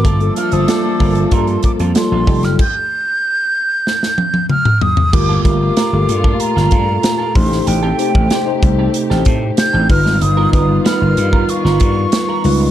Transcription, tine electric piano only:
X:1
M:4/4
L:1/16
Q:1/4=94
K:Gm
V:1 name="Tine electric piano"
z [G,B,FA] z [G,B,Fc] [G,B,FA] z [G,B,FA]4 z2 [G,B,FA]2 [G,EFA]2 | z16 | [A,FGB] z [A,FGB]2 z [A,FGA]4- [A,FGA] z4 [A,EGc]2- | [A,EGc] z [A,EGc]2 z [A,EGc]4- [A,EGc] z4 [G,^DF=B]2- |
[G,^DF=B] z [G,DFB]2 z [G,DF^AB]4- [G,DFAB] z4 [G,DFB] z |]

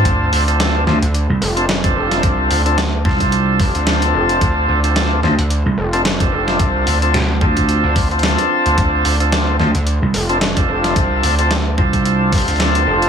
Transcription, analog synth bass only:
X:1
M:4/4
L:1/16
Q:"Swing 16ths" 1/4=110
K:Dm
V:1 name="Analog synth bass" clef=bass
D,,2 D,,4 z D,,2 z F,,,4 F,,,2 | C,,2 D,,4 z4 G,,, D,,3 F,,,2 | D,,2 D,,4 z D,,2 z F,,,4 F,,,2 | C,,2 D,,4 z3 D,,4 z2 D,, |
D,,2 D,,4 z D,,2 z F,,,4 F,,,2 | C,,2 D,,4 z4 G,,, D,,3 F,,,2 |]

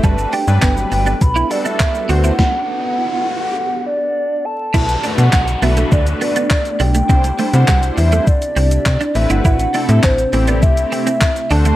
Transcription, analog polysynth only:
X:1
M:4/4
L:1/16
Q:1/4=102
K:Ador
V:1 name="Analog polysynth"
[G,DFB]2 z [F,G,DB]4 z3 [G,DFA]4 [A,DFc]2 | z16 | [A,DFB] z [A,DFB]3 z [A,DFB]4- [A,DFB] z4 z | [G,DEc] z [G,DEc] [G,DEc]4- [G,DEc] z6 [A,CEB]2- |
[A,CEB] z [A,CEA]3 z [A,CEG]4- [A,CEG] z3 [A,DFc]2 |]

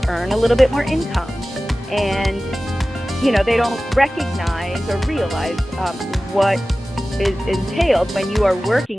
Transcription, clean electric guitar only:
X:1
M:4/4
L:1/16
Q:1/4=108
K:Fdor
V:1 name="Clean electric guitar"
B z b d z b b z b f z d B z b B | F z f A z f f z f c z A F z f F | F z f A z f f z f c z A F z b B | B z b d z b b z b f z d B z b B |]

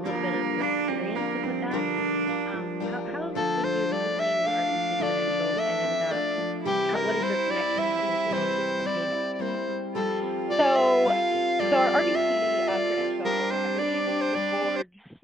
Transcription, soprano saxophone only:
X:1
M:3/4
L:1/16
Q:1/4=109
K:Dm
V:1 name="Soprano saxophone"
z12 | z12 | A2 c2 d2 e2 f4 | d4 e4 d3 z |
G2 B2 c2 d2 e4 | c4 d3- d/2 d/2 c3 z | A2 z2 d2 e2 f4 | d4 e4 d3 z |
B2 c2 d3 c d3 c |]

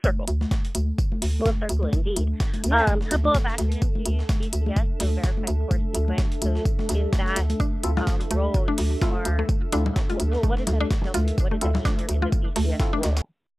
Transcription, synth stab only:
X:1
M:4/4
L:1/8
Q:"Swing 16ths" 1/4=127
K:C
V:1 name="Synth stab"
z8 | z8 | z8 | z8 |
z [CEFA] z4 [CEFA] z | z [CEFA] z6 | z [CEFA] z4 [CEFA] z |]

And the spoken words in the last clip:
circle. Full circle indeed. A yeah. um, couple of acronyms you use VCS, so Verified Course Sequence. So in that um, role, you are uh, w- well, what does that entail for you? What does that mean you're in the VCS role?